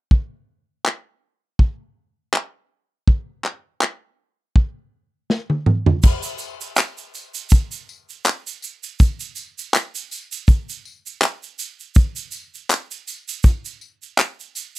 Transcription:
0.11 kick
0.86 clap
1.59 kick
2.34 clap
3.08 kick
3.44 clap
3.81 clap
4.56 kick
5.30 snare
5.50 high tom
5.66 mid tom
5.86 floor tom
6.03 kick, crash, shaker
6.23 shaker
6.38 tambourine, shaker
6.61 shaker
6.76 clap, shaker
6.97 shaker
7.14 tambourine, shaker
7.34 shaker
7.50 kick, shaker
7.72 shaker
7.89 tambourine
8.09 shaker
8.25 clap, shaker
8.47 shaker
8.62 tambourine, shaker
8.83 shaker
9.00 kick, shaker
9.20 shaker
9.36 tambourine, shaker
9.58 shaker
9.74 clap, shaker
9.95 shaker
10.11 tambourine, shaker
10.32 shaker
10.48 kick, shaker
10.69 shaker
10.85 tambourine
11.06 shaker
11.22 clap, shaker
11.43 shaker
11.59 tambourine, shaker
11.80 shaker
11.95 kick, shaker
12.16 shaker
12.31 tambourine, shaker
12.54 shaker
12.70 clap, shaker
12.91 shaker
13.07 tambourine, shaker
13.28 shaker
13.43 kick, shaker
13.65 shaker
13.81 tambourine
14.02 shaker
14.18 clap, shaker
14.40 shaker
14.55 tambourine, shaker
14.76 shaker

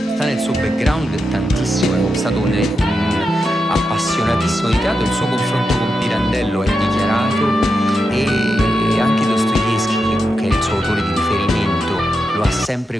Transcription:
Already playing: E3 A3 C4
0.06 E5
0.22 E4, ride
0.54 E1 C4, ride
0.84 B1 B2 A3 C#4 D#4, kick, ride
1.03 D#2
1.18 B1 D#3, ride
1.50 B1 F#3 D5, kick, ride
1.66 C5
1.80 B3 B4, snare, ride
2.13 D#4 A4, ride
2.30 B1 B4
2.47 B3, high tom
2.62 snare
2.78 E2 E3 G3 B3 E4 G4 B4 E5 B5, kick, closed hi-hat
3.11 G3 B3 E4, closed hi-hat
3.26 E3 A4
3.43 E3 G3 B3 E4 C#5, closed hi-hat
3.75 E3 G3 B3 E4, kick, snare, closed hi-hat
4.07 E3 G3 B3 E4 D5, closed hi-hat
4.25 E2
4.41 E5, closed hi-hat
4.71 B1 B2 F#3 B3 D4 F#4 B4 F#5 B5, kick, closed hi-hat
5.06 B3 D4 F#4, closed hi-hat
5.21 B2
5.38 F#3 B3 D4 F#4, closed hi-hat
5.70 B2 F#3 B3 D4 F#4, kick, snare, closed hi-hat
6.01 F#3 B3 D4 F#4, closed hi-hat
6.18 B1
6.35 closed hi-hat
6.66 G1 G3 A3 D4 G4 A4 C#5, kick, closed hi-hat
6.99 A3 D4 G4, closed hi-hat
7.14 G2
7.30 G3 A3 D4 G4 D5, closed hi-hat
7.62 G2 G3 A3 D4 G4, kick, snare, closed hi-hat
7.94 G3 A3 D4 G4 E5, closed hi-hat
8.10 G1
8.27 F#5, closed hi-hat
8.59 A1 A3 E4 F#4 C#5 F#5 C#6, kick, closed hi-hat
8.90 E4 F#4 C#5, closed hi-hat
9.07 A2
9.23 A3 E4 F#4 C#5, closed hi-hat
9.55 A2 A3 E4 F#4 C#5, kick, snare, closed hi-hat
9.87 A3 E4 F#4 C#5, closed hi-hat
10.03 F#1
10.20 closed hi-hat
10.51 E1 E3 B3 E4 G4 B4 D5 G5 E6, kick, closed hi-hat
10.67 E5
10.83 B3 E4 G4 F#5, closed hi-hat
10.99 E2 E5
11.16 E3 B3 E4 G4 D5, closed hi-hat
11.32 C#5
11.48 E2 E3 B3 E4 G4 B4, kick, snare, closed hi-hat
11.66 C#5
11.81 E3 B3 E4 G4 B4, closed hi-hat
11.97 E1 D5
12.13 C#5, closed hi-hat
12.30 D5
12.43 B1 B2 F#3 B3 D4 F#4 E5 F#5 D6, kick, closed hi-hat

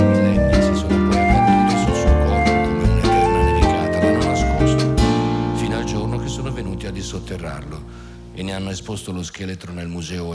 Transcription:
Already playing: G2 A#3 D#4 G4 C5
0.14 closed hi-hat
0.33 C2 D5, kick, closed hi-hat
0.52 D#2 D#3 G3 D4 F4, kick, cross-stick, closed hi-hat
0.72 closed hi-hat
0.89 G3 D4 F4, closed hi-hat
1.11 F5, kick, cross-stick, closed hi-hat
1.28 A#1 A#2, kick, closed hi-hat
1.33 G5
1.47 A#1 G3 D4 F4, closed hi-hat
1.69 cross-stick, closed hi-hat
1.73 F5
1.86 D#2 A3 C4 F4, kick, closed hi-hat
1.91 D5
2.05 D2 D3, kick, closed hi-hat
2.27 F5, closed hi-hat
2.45 A3 C4 F4, cross-stick, closed hi-hat
2.65 kick, closed hi-hat
2.84 A1 A2, kick, closed hi-hat
3.03 A1 A3 C4 F4 G5, cross-stick, closed hi-hat
3.23 A5, closed hi-hat
3.42 D2, kick, closed hi-hat
3.62 F2 F3 A3 D#4 G4 G5, kick, cross-stick, closed hi-hat
3.81 D#5, closed hi-hat
4.01 A3 D#4 G4, closed hi-hat
4.20 F5, kick, cross-stick, closed hi-hat
4.39 C2 C3, kick, closed hi-hat
4.58 C2 A3 D#4 G4, closed hi-hat
4.78 cross-stick, closed hi-hat
4.97 A#1 A#2 F3 A3, kick, crash
5.03 D4

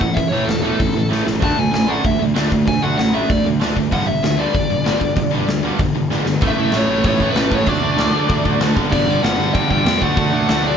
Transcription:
0.00 A1 A2 E3 F#5, kick
0.14 A1 A2 E3 E5, kick, open hi-hat
0.29 A1 A2 C#5
0.33 E3 A3
0.45 E1 A2 A4, snare, open hi-hat
0.49 E3
0.62 A2 E3 A3 A4
0.79 A1 A2 E3, kick, open hi-hat
0.96 A1 A2 E3
1.11 A1 A2 E3 A3, snare
1.27 A1 A2 E3, snare
1.42 D2 D3 A3 D4 A5, kick, open hi-hat
1.59 D2 D3 A3 G#5
1.73 A1 D3 A3 G#5, snare, open hi-hat
1.88 D3 A3 D4 F#5
2.04 D2 D3 A3 E5, kick, open hi-hat
2.19 D2 D3 A3
2.36 D2 D3 A3 D4, snare, open hi-hat
2.52 D2 D3 A3, kick
2.67 D2 D3 A3 G#5, kick, open hi-hat
2.82 D2 D3 A3 D4 F#5
2.98 A1 D3 A3 F#5, snare, open hi-hat
3.14 D3 A3 D4 E5
3.30 D2 D3 A3 D5, kick, open hi-hat
3.46 D2 D3 A3
3.61 D2 D3 A3 D4, snare, open hi-hat
3.77 D2 D3 A3, kick
3.91 G1 G2 D3 G3 F#5, kick, open hi-hat
4.06 G1 G2 D3 E5
4.23 D2 G2 D3 E5, snare, open hi-hat
4.37 G2 D3 G3 D5
4.53 G1 G2 D3, kick, open hi-hat
4.70 G1 G2 D3
4.84 G1 G2 D3 G3, snare, open hi-hat
5.00 G1 G2 D3, kick
5.16 G1 G2 D3, kick, open hi-hat
5.31 G1 G2 D3 G3
5.47 D2 G2 D3, snare, open hi-hat
5.63 G2 D3 G3
5.79 G1 G2 D3, kick, open hi-hat
5.94 G1 G2 D3
6.10 G1 G2 D3 G3, snare
6.25 G1 G2 D3, snare
6.41 A1 A2 E3 A3, kick, crash
6.47 E5
6.57 A1 A2 E3 A3
6.72 A1 A2 E3 A3, snare, crash
6.77 C#5
6.89 A1 A2 E3 A3
7.04 A1 A2 E3 A3 C#5, kick, crash
7.20 A1 A2 E3 A3, kick
7.31 B4
7.35 A1 A2 E3 A3, snare, crash
7.51 A1 A2 E3 A3 C#5, kick
7.66 D2 D3 A3 D4 D5, kick, crash
7.81 D2 D3 A3 D4
7.97 D2 D3 A3 D4, snare, crash
8.11 D2 D3 A3 D4
8.28 D2 D3 A3 D4, kick, crash
8.45 D2 D3 A3 D4, kick
8.60 D2 D3 A3 D4, snare, crash
8.75 G1 G2 D3 G3, kick
8.89 G1 G2 D3 G3 D5, kick, crash
9.06 G1 G2 D3 G3
9.21 G1 G2 D3 G3 F#5, snare, crash
9.37 G1 G2 D3 G3
9.54 G1 G2 D3 G3 G5, kick, crash
9.68 G1 G2 D3 G3 G5, kick
9.86 E2 G2 D3 G3, snare, crash
10.01 D2 D3 A3 D4 F#5, kick
10.17 D2 D3 A3 D4, kick, crash
10.32 D2 D3 A3 D4
10.49 D2 D3 A3 D4 F#5, snare, crash
10.64 D2 D3 A3 D4 D5

